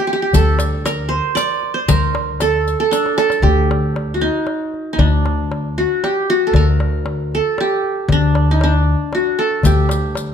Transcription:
Already playing: qanun A4
0.07 qanun G4, darbuka ka
0.13 qanun G4
0.22 qanun G4
0.33 upright bass D2, qanun A4, riq, darbuka dum
0.59 riq, darbuka tek
0.85 qanun A#4, riq, darbuka tek
1.09 qanun C5
1.35 qanun D5, riq, darbuka tek
1.63 darbuka ka
1.74 qanun C5
1.88 upright bass D2, qanun A#4, riq, darbuka dum
2.15 darbuka tek
2.40 qanun A4, riq, darbuka tek
2.67 riq, darbuka ka
2.80 qanun A4
2.91 qanun D4, riq, darbuka tek
3.06 darbuka ka
3.18 qanun A4, riq, darbuka tek
3.30 riq, darbuka ka
3.42 upright bass D2, qanun G4, darbuka dum
3.71 darbuka tek
3.96 darbuka tek
4.14 qanun F#4
4.21 qanun D#4, darbuka ka
4.47 darbuka tek
4.74 darbuka ka
4.93 qanun D#4
4.99 upright bass D2, qanun D4, darbuka dum
5.26 darbuka tek
5.52 darbuka tek
5.78 qanun F#4, darbuka ka
6.04 qanun G4, darbuka tek
6.29 qanun F#4, darbuka ka
6.47 qanun A4
6.53 upright bass D2, qanun A#4, darbuka dum
6.80 darbuka tek
7.06 darbuka tek
7.32 qanun A4, darbuka ka
7.58 qanun G4, darbuka tek
7.84 darbuka ka
8.08 upright bass D2, qanun D4, darbuka dum
8.35 darbuka tek
8.51 qanun D#4
8.61 qanun D4, darbuka tek
8.87 darbuka ka
9.13 qanun F#4, darbuka tek
9.39 qanun A4, darbuka ka
9.51 darbuka ka
9.63 upright bass D2, qanun G4, riq, darbuka dum
9.89 riq, darbuka tek
10.15 riq, darbuka tek

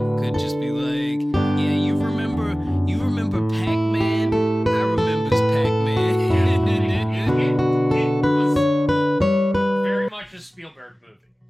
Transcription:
Already playing: steel-string acoustic guitar A2 D3 D4 F#4 B4
0.34 steel-string acoustic guitar A4, muted steel-string acoustic guitar stroke
1.34 steel-string acoustic guitar G2 D3 B3 D4 G4
2.00 steel-string acoustic guitar D4
2.33 steel-string acoustic guitar E2
2.67 steel-string acoustic guitar F#2
3.00 steel-string acoustic guitar G2
3.34 steel-string acoustic guitar A2
3.67 steel-string acoustic guitar E4
4.00 steel-string acoustic guitar G4
4.32 steel-string acoustic guitar A3 A4
4.66 steel-string acoustic guitar B4
4.98 steel-string acoustic guitar A4
5.32 steel-string acoustic guitar A2 B4
5.65 steel-string acoustic guitar A4
5.97 steel-string acoustic guitar F#4
6.29 steel-string acoustic guitar F#2 E4
6.63 steel-string acoustic guitar G2
6.95 steel-string acoustic guitar A2
7.26 steel-string acoustic guitar B2 D3 D4 F#4 B4
7.59 steel-string acoustic guitar F#4
7.91 steel-string acoustic guitar A4
8.23 steel-string acoustic guitar D3 B4
8.56 steel-string acoustic guitar C#5
8.89 steel-string acoustic guitar B4
9.20 steel-string acoustic guitar G3 C#5
9.55 steel-string acoustic guitar B4

